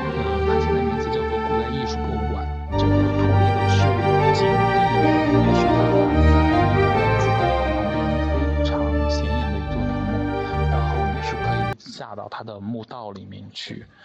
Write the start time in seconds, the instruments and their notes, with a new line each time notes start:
0.04 double bass section D#2, cello section A#3, violin section G4 G5, viola section A#4
0.26 cello section G3, viola section G4
0.47 cello section A3, viola section A4
0.69 cello section G3, viola section G4
0.91 double bass section D2, cello section A3, viola section A4, violin section A4 G5
1.82 double bass section D2, violin section F#5
2.71 double bass section G1, cello section D4, viola section G4 D5, violin section D5 A#5
2.82 viola section A#4, violin section G5
2.92 viola section G4 D5, violin section A#5
3.03 viola section A#4, violin section G5
3.14 double bass section G1, viola section G4 D5, violin section A#5
3.24 viola section A#4, violin section G5
3.35 viola section G4 D5, cello section G4, violin section G5 A#5
3.46 viola section A#4, violin section G5
3.56 double bass section G1, viola section G4 D5, cello section G4, violin section G5 A#5
3.66 viola section A#4, violin section G5
3.78 cello section F4, viola section G4 D5, violin section F5 A#5
3.88 viola section A#4, violin section G5
3.98 double bass section G1, viola section G4 D5, cello section G4, violin section G5 A#5
4.08 viola section A#4, violin section G5
4.19 viola section G4 D5, cello section A4, violin section A5 A#5
4.30 viola section A#4, violin section G5
4.40 double bass section A#1, viola section G4 D5, cello section G4, violin section G5 A#5
4.51 viola section A#4, violin section G5
4.62 viola section G4 D5, violin section A#5
4.73 viola section A#4, violin section G5
4.82 double bass section A#1, viola section G4 D5, violin section A#5
4.94 viola section A#4, violin section G5
5.05 cello section D#4, viola section G4 D5, violin section D#5 A#5
5.15 viola section A#4, violin section G5
5.25 double bass section A#1, cello section D4, viola section G4 D5, violin section D5 A#5
5.35 viola section A#4, violin section G5
5.46 cello section F4, viola section G4 D5, violin section F5 A#5
5.56 viola section A#4, violin section G5
5.68 double bass section A#1, cello section D#4, viola section G4 D5, violin section D#5 A#5
5.78 viola section A#4, violin section G5
5.89 cello section D4, viola section G4 D5, violin section D5 A#5
6.00 viola section A#4, violin section G5
6.11 double bass section D#2, cello section D#4, viola section A#4 D#5, violin section D#5 G5
6.53 double bass section G1, cello section F4, violin section F5
6.75 cello section G4, violin section G5
6.96 double bass section A1, cello section A4, viola section C5 D#5, violin section G5 A5
7.18 cello section G4, violin section G5
7.40 double bass section C2, cello section F4, violin section F5
7.62 cello section D#4, violin section D#5
7.85 double bass section D2, cello section D#4, viola section A#4 D5, violin section D#5 G5
8.31 cello section D4, viola section A#4 D5, violin section D5
8.77 double bass section D2, viola section A4 D5
8.98 violin section A5
9.21 violin section A5
9.43 violin section G5
9.66 double bass section G1, cello section D4, viola section A#4 D5, violin section D5 G5
9.77 viola section G5
9.88 viola section D5
9.99 viola section G5
10.10 viola section D5
10.21 viola section G5
10.30 cello section G4, viola section D5, violin section G5
10.42 viola section G5
10.50 double bass section D2, cello section G4, viola section D5, violin section G5
10.64 viola section G5
10.72 cello section F4, viola section D5, violin section F5
10.85 viola section G5
10.94 cello section G4, viola section D5, violin section G5
11.06 viola section G5
11.16 cello section A4, viola section D5, violin section A5
11.27 viola section G5
11.37 double bass section A#1, cello section G4, viola section D5, violin section G5
11.49 viola section G5
11.59 viola section D5